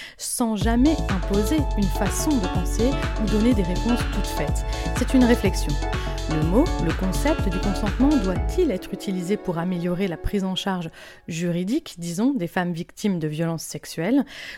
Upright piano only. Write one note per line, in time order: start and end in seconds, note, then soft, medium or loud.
0.86 1.05 E4 medium
0.86 1.05 A4 medium
0.86 1.05 C#5 medium
0.86 1.05 F#5 medium
1.22 1.55 E4 medium
1.22 1.55 A4 medium
1.22 1.55 C#5 medium
1.22 1.55 E5 medium
1.58 1.77 E4 medium
1.58 1.77 G#4 medium
1.58 1.77 A4 medium
1.58 1.77 A5 medium
1.95 2.06 E4 medium
1.95 2.06 G#4 medium
1.95 2.06 A4 medium
1.95 2.06 F#5 medium
2.19 2.40 E4 medium
2.19 2.40 G#4 medium
2.19 2.40 A4 medium
2.19 2.40 E5 medium
2.43 2.76 D4 medium
2.43 2.76 A4 medium
2.43 2.76 C#5 medium
2.43 2.76 F#5 loud
2.79 2.98 D4 medium
2.79 2.98 A4 medium
2.79 2.98 C#5 medium
2.79 2.98 F#5 medium
3.16 3.49 D4 medium
3.16 3.49 A4 medium
3.16 3.49 C#5 medium
3.16 3.49 E5 medium
3.52 3.71 E4 medium
3.52 3.71 A4 medium
3.52 3.71 D5 medium
3.52 3.71 A5 medium
3.89 4.00 E4 medium
3.89 4.00 A4 medium
3.89 4.00 D5 medium
3.89 4.00 F#5 medium
4.13 4.34 E4 medium
4.13 4.34 A4 medium
4.13 4.34 D5 medium
4.13 4.34 E5 medium
4.37 4.70 E4 medium
4.37 4.70 A4 medium
4.37 4.70 C#5 medium
4.37 4.70 F#5 loud
4.73 4.92 E4 medium
4.73 4.92 A4 medium
4.73 4.92 C#5 medium
4.73 4.92 F#5 medium
5.10 5.42 E4 medium
5.10 5.42 A4 medium
5.10 5.42 C#5 medium
5.10 5.42 E5 medium
5.45 5.64 E4 medium
5.45 5.64 G#4 medium
5.45 5.64 A4 medium
5.45 5.64 A5 medium
5.82 5.93 E4 medium
5.82 5.93 G#4 medium
5.82 5.93 A4 medium
5.82 5.93 F#5 medium
6.06 6.27 E4 medium
6.06 6.27 G#4 medium
6.06 6.27 A4 medium
6.06 6.27 E5 medium
6.30 6.63 D4 loud
6.30 6.63 A4 medium
6.30 6.63 C#5 medium
6.30 6.63 F#5 loud
6.66 6.85 D4 medium
6.66 6.85 A4 medium
6.66 6.85 C#5 medium
6.66 6.85 F#5 medium
7.03 7.36 D4 medium
7.03 7.36 A4 medium
7.03 7.36 C#5 medium
7.03 7.36 E5 medium
7.39 7.58 E4 medium
7.39 7.58 A4 medium
7.39 7.58 D5 medium
7.39 7.58 A5 medium
7.63 7.75 E4 medium
7.63 7.75 A4 medium
7.63 7.75 D5 medium
7.63 7.75 F#5 loud
8.00 8.18 E4 medium
8.00 8.18 A4 medium
8.00 8.18 D5 medium
8.00 8.18 G#5 medium
8.36 8.54 E4 medium
8.36 8.54 G#4 medium
8.36 8.54 A4 medium
8.36 8.54 F#5 medium